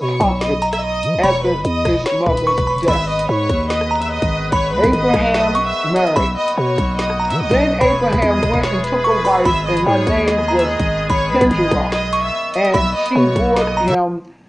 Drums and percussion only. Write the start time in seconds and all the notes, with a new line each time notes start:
0.00 closed hi-hat
0.21 kick, closed hi-hat
0.41 snare, closed hi-hat
0.62 closed hi-hat
0.73 cross-stick, closed hi-hat
1.03 closed hi-hat
1.23 closed hi-hat
1.65 closed hi-hat
1.85 kick, cross-stick, closed hi-hat
2.06 snare, closed hi-hat
2.26 kick
2.37 closed hi-hat
2.58 kick, closed hi-hat
2.78 closed hi-hat
2.83 closed hi-hat
2.88 kick, closed hi-hat, crash
2.93 closed hi-hat
3.19 closed hi-hat
3.49 kick, closed hi-hat
3.70 snare, closed hi-hat
3.81 cross-stick
4.02 closed hi-hat
4.22 kick, closed hi-hat
4.52 kick, closed hi-hat
4.84 kick, closed hi-hat
4.93 closed hi-hat
5.14 kick, cross-stick, closed hi-hat
5.34 snare
5.55 closed hi-hat
5.96 closed hi-hat
6.07 closed hi-hat
6.17 kick, closed hi-hat
6.48 closed hi-hat
6.78 kick, closed hi-hat
6.99 snare, closed hi-hat
7.10 cross-stick
7.30 closed hi-hat
7.51 kick, closed hi-hat
7.81 kick, closed hi-hat
8.13 kick, closed hi-hat
8.22 closed hi-hat
8.43 kick, cross-stick, closed hi-hat
8.54 kick
8.63 snare
8.84 closed hi-hat
9.25 open hi-hat
9.46 kick, closed hi-hat
9.77 closed hi-hat
10.07 kick, closed hi-hat
10.28 snare, closed hi-hat
10.39 cross-stick
10.59 closed hi-hat
10.80 kick, closed hi-hat
11.10 kick, closed hi-hat
11.41 kick, closed hi-hat
11.51 closed hi-hat
11.71 kick, cross-stick, closed hi-hat
11.92 snare
12.13 closed hi-hat
12.54 closed hi-hat
12.65 closed hi-hat
12.74 kick, closed hi-hat
13.06 closed hi-hat
13.36 kick, closed hi-hat
13.56 snare, closed hi-hat
13.67 cross-stick
13.88 closed hi-hat